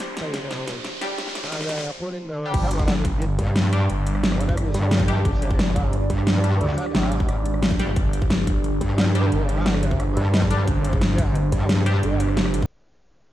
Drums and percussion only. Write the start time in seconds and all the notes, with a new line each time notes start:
0.17 snare, closed hi-hat
0.34 snare, closed hi-hat
0.51 snare, closed hi-hat
0.68 snare, closed hi-hat
0.84 snare, closed hi-hat
1.01 snare, closed hi-hat
1.18 snare, closed hi-hat
1.27 snare
1.35 snare, closed hi-hat
1.44 snare
1.52 snare, closed hi-hat
1.61 snare
1.69 snare, closed hi-hat
1.78 snare
2.54 kick, closed hi-hat, crash
2.71 closed hi-hat
2.79 kick
2.88 snare, closed hi-hat
3.05 kick, closed hi-hat
3.22 closed hi-hat
3.39 kick, closed hi-hat
3.47 cross-stick
3.56 snare, closed hi-hat
3.73 cross-stick, closed hi-hat
3.90 closed hi-hat
4.07 closed hi-hat
4.15 cross-stick
4.24 snare, closed hi-hat
4.32 cross-stick
4.41 closed hi-hat
4.49 kick
4.57 cross-stick, closed hi-hat
4.74 closed hi-hat
4.83 cross-stick
4.91 snare, closed hi-hat
5.00 kick
5.08 closed hi-hat
5.25 kick, closed hi-hat
5.42 closed hi-hat
5.51 kick
5.59 snare, closed hi-hat
5.76 kick, closed hi-hat
5.93 closed hi-hat
6.10 kick, closed hi-hat
6.18 cross-stick
6.27 snare, closed hi-hat
6.44 cross-stick, closed hi-hat
6.61 closed hi-hat
6.78 closed hi-hat
6.86 cross-stick
6.95 snare, closed hi-hat
7.03 cross-stick
7.12 closed hi-hat
7.20 kick
7.29 cross-stick, closed hi-hat
7.46 closed hi-hat
7.54 cross-stick
7.63 snare, closed hi-hat
7.71 kick
7.79 closed hi-hat
7.96 kick, closed hi-hat
8.13 closed hi-hat
8.22 kick
8.30 snare, closed hi-hat
8.47 kick, closed hi-hat
8.64 closed hi-hat
8.81 kick, closed hi-hat
8.90 cross-stick
8.98 snare, closed hi-hat
9.15 cross-stick, closed hi-hat
9.32 closed hi-hat
9.49 closed hi-hat
9.57 cross-stick
9.66 snare, closed hi-hat
9.74 cross-stick
9.83 closed hi-hat
9.91 kick
10.00 cross-stick, closed hi-hat
10.17 closed hi-hat
10.25 cross-stick
10.34 snare, closed hi-hat
10.42 kick
10.51 closed hi-hat
10.67 kick, closed hi-hat
10.85 closed hi-hat
10.93 kick
11.01 snare, closed hi-hat
11.18 kick, closed hi-hat
11.35 closed hi-hat
11.52 kick, closed hi-hat
11.61 cross-stick
11.69 snare, closed hi-hat
11.86 cross-stick, closed hi-hat
12.03 closed hi-hat
12.20 closed hi-hat
12.29 cross-stick
12.37 snare, closed hi-hat
12.45 cross-stick
12.54 closed hi-hat
12.62 kick